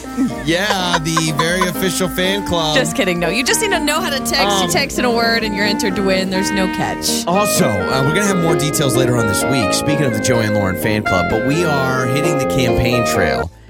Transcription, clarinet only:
0.03 0.31 C4 medium
0.29 0.49 A#3 medium
0.47 0.54 G#3 medium
0.53 0.78 G3 medium
0.79 1.28 C4 medium
1.26 1.51 A#3 medium
1.49 1.73 G#3 medium
1.74 2.26 C4 medium
2.24 2.73 D4 medium
2.74 3.19 A#3 medium
3.23 3.49 A#3 medium
3.47 3.75 D#4 medium
3.74 3.88 D4 medium
3.86 3.99 C4 medium
3.97 4.44 A#3 medium
4.45 4.68 F4 medium
4.72 4.81 G#3 medium
4.94 5.17 G#3 medium
5.21 5.44 G#3 medium
5.43 5.91 D4 medium
5.90 6.14 C4 medium
6.34 7.05 D#4 loud
7.35 7.61 D#5 medium
7.59 7.82 C5 medium
7.80 8.27 A#4 loud
8.26 8.97 G#4 medium
9.16 9.40 A#4 loud
9.41 9.62 F5 medium
9.62 9.74 D#5 loud
9.88 10.12 C#5 medium
10.10 10.84 C5 medium
11.06 11.32 F5 loud
11.31 11.52 C5 medium
11.53 12.00 A#4 medium
11.99 12.69 G#4 medium
12.92 13.18 D#5 loud
13.16 13.36 C5 medium
13.38 13.43 A#4 loud

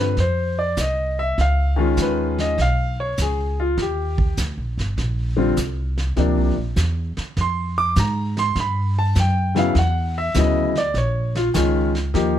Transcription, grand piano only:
0.00 0.12 D3 medium
0.00 0.12 G3 medium
0.00 0.13 C4 medium
0.00 0.13 F4 medium
0.00 0.17 B4 medium
0.20 0.58 C5 medium
0.59 0.77 D5 medium
0.80 1.18 D#5 medium
1.19 1.37 E5 medium
1.41 1.79 F5 medium
1.76 2.53 D#3 medium
1.76 2.53 G#3 medium
1.76 2.53 C#4 medium
1.76 2.54 F4 medium
1.76 1.98 G#4 medium
2.02 2.39 B4 medium
2.40 2.58 D#5 medium
2.62 2.99 F5 loud
3.00 3.18 C#5 medium
3.22 3.59 G#4 medium
3.60 3.78 F4 medium
3.82 4.35 G4 medium
5.36 5.55 D3 medium
5.36 5.55 G3 medium
5.36 5.55 C4 medium
5.36 5.55 F4 medium
6.17 6.53 C3 medium
6.17 6.54 F3 medium
6.17 6.54 A#3 medium
6.17 6.54 D4 medium
7.41 7.78 C6 medium
7.78 7.96 D6 loud
8.00 8.37 A#5 medium
8.39 8.57 C6 loud
8.60 8.97 B5 medium
8.99 9.16 A5 medium
9.20 9.57 G5 medium
9.55 9.73 C#3 medium
9.55 9.73 F#3 medium
9.55 9.73 B3 medium
9.55 9.74 E4 medium
9.59 9.76 F5 medium
9.79 10.16 F#5 medium
10.18 10.35 E5 medium
10.35 10.71 C#3 medium
10.35 10.72 F#3 medium
10.35 10.72 B3 medium
10.35 10.72 E4 medium
10.35 10.76 D#5 medium
10.78 10.95 D5 medium
10.98 11.35 C#5 medium
11.36 11.47 F4 medium
11.54 11.90 D#3 medium
11.54 11.91 G#3 medium
11.54 11.91 C#4 medium
11.54 11.91 F4 medium
12.14 12.39 F3 medium
12.14 12.39 A#3 medium
12.14 12.39 D#4 medium
12.14 12.39 G4 medium

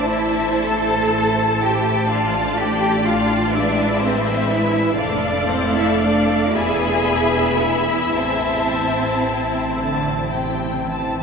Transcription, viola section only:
0.00 3.50 A3 medium
0.00 2.09 E4 medium
2.10 3.51 D4 medium
3.54 4.94 G#3 soft
3.54 4.96 E4 medium
4.96 6.56 A3 medium
4.96 6.52 A4 medium
6.56 8.16 B3 medium
6.56 11.20 E4 soft
8.17 11.16 C4 soft

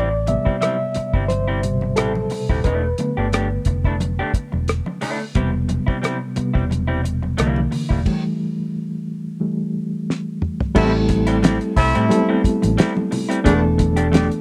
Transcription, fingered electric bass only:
0.00 0.36 A1 medium
0.97 muted fingered electric bass stroke soft
1.14 1.98 G1 medium
1.98 2.25 A1 medium
2.50 2.62 D#1 medium
2.65 2.92 E1 medium
3.18 3.57 G1 medium
3.66 4.20 F1 medium
4.34 muted fingered electric bass stroke soft
4.53 4.80 E1 medium
5.36 5.77 E1 loud
6.37 muted fingered electric bass stroke soft
6.56 7.34 E1 medium
7.39 7.66 C2 medium
7.91 8.03 E1 medium
10.76 11.58 A1 loud
11.77 11.92 C2 medium
11.96 12.08 A2 medium
12.45 muted fingered electric bass stroke soft
12.64 12.76 A1 medium
13.46 14.28 E1 loud

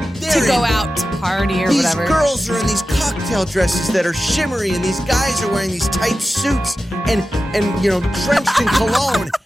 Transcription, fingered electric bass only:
0.00 0.31 F2 loud
0.29 0.54 A#1 medium
0.56 0.68 A#1 medium
0.70 0.83 D#2 loud
0.83 0.96 D#2 medium
1.11 1.37 D#2 medium
1.40 1.65 C#2 medium
1.95 2.07 G2 medium
2.09 2.21 A#1 loud
2.35 2.48 A#1 medium
2.64 2.76 D#2 medium
2.92 3.03 A#1 medium
3.03 3.16 A#1 medium
3.31 3.57 G#1 medium
3.62 3.87 G#1 medium
4.14 4.27 A#1 medium
4.29 4.72 F2 medium
4.71 4.97 A#1 medium
4.98 5.11 A#1 medium
5.12 5.25 D#2 loud
5.25 5.38 D#2 medium
5.53 5.79 D#2 medium
5.82 6.07 C#2 medium
6.36 6.49 G2 medium
6.51 6.64 A#1 loud
6.77 6.90 A#1 medium
7.06 7.19 D#2 medium
7.34 7.46 A#1 loud
7.47 7.60 A#1 medium
7.74 8.01 G#1 medium
8.04 8.30 G#1 medium
8.57 8.71 A#1 medium
8.73 9.16 F2 medium
9.15 9.28 A#1 medium

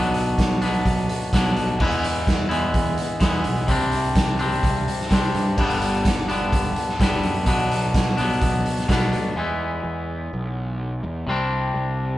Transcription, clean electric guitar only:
0.00 0.59 B2 loud
0.00 0.60 F#3 loud
0.00 0.63 B3 loud
0.00 0.61 D4 loud
0.62 1.33 F#3 medium
0.62 1.32 B3 medium
0.62 1.31 D4 medium
0.66 1.32 B2 medium
1.33 1.79 B2 medium
1.33 1.79 F#3 medium
1.33 1.79 B3 medium
1.33 1.80 D4 medium
1.79 2.49 E3 medium
1.79 2.50 G#3 medium
1.79 2.49 B3 medium
1.79 2.48 E4 loud
2.49 3.19 E3 medium
2.49 3.20 G#3 medium
2.49 3.20 B3 medium
2.49 3.19 E4 medium
3.20 3.66 E3 medium
3.20 3.67 G#3 medium
3.20 3.68 B3 medium
3.24 3.69 E4 medium
3.67 4.37 C3 medium
3.67 4.41 G3 medium
3.67 4.38 C4 medium
3.67 4.39 D4 loud
4.39 5.08 C3 medium
4.39 5.10 G3 medium
4.39 5.09 C4 medium
4.39 5.13 D4 medium
5.10 5.56 C3 medium
5.10 5.56 G3 medium
5.10 5.57 C4 medium
5.10 5.60 D4 medium
5.57 6.27 G2 medium
5.57 6.28 D3 medium
5.57 6.28 G3 loud
5.57 6.29 B3 loud
5.57 6.28 D4 medium
6.28 6.98 G2 medium
6.28 6.99 D3 medium
6.28 6.99 G3 medium
6.28 7.02 B3 medium
6.28 6.98 D4 medium
7.00 7.45 G2 medium
7.00 7.45 D3 medium
7.00 7.46 G3 medium
7.00 7.47 B3 medium
7.00 7.47 D4 medium
7.45 8.16 B2 medium
7.45 8.16 F#3 medium
7.45 8.17 B3 loud
7.45 8.16 D4 loud
8.17 8.87 B2 medium
8.17 8.88 F#3 medium
8.17 8.88 B3 medium
8.17 8.87 D4 medium
8.88 9.35 B2 medium
8.88 9.35 F#3 medium
8.88 9.36 B3 medium
8.88 9.37 D4 medium
9.36 11.26 E3 medium
9.36 11.26 G#3 medium
9.36 11.27 B3 medium
9.36 11.27 E4 medium
11.27 12.18 C3 medium
11.27 12.18 G3 medium
11.27 12.18 C4 loud
11.27 12.18 D4 loud

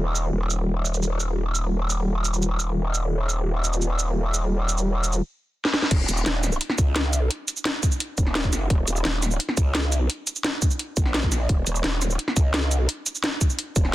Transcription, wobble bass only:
0.00 0.31 D#1 medium
0.33 5.21 D#1 medium
5.91 6.07 D#1 loud
6.08 6.25 D#1 loud
6.26 6.59 D#1 medium
6.78 7.29 C#2 loud
8.18 8.51 D#1 loud
8.53 8.69 F#1 medium
8.70 8.86 D#1 medium
8.88 9.04 D#1 medium
9.05 9.39 D#1 medium
9.57 10.08 C#2 loud
10.97 11.48 A#1 loud
11.49 11.65 D#1 medium
11.67 11.83 D#1 medium
11.84 12.18 D#1 loud
12.37 12.87 C#2 loud
13.76 13.94 D#1 loud

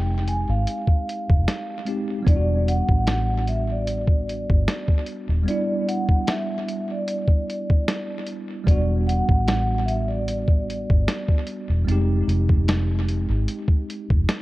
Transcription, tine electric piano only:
0.00 1.81 G#3 medium
0.00 1.83 C4 medium
0.00 1.84 D#4 medium
0.00 1.85 G4 medium
1.85 2.26 G#3 medium
1.85 2.27 C4 medium
1.85 2.27 D#4 medium
1.85 2.28 G4 medium
2.22 5.41 G3 medium
2.22 5.42 B3 medium
2.27 5.43 D4 medium
2.27 2.35 E4 medium
2.36 5.47 F#4 medium
5.43 8.61 G3 medium
5.43 8.62 B3 medium
5.48 8.64 D4 medium
5.48 8.65 E4 medium
8.64 11.81 G3 medium
8.64 11.83 B3 medium
8.69 11.84 D4 medium
8.69 11.85 F#4 medium
11.85 11.93 G3 medium
11.85 14.42 C4 medium
11.89 14.42 G#3 medium
11.89 14.42 D#4 medium
11.89 14.42 G4 medium

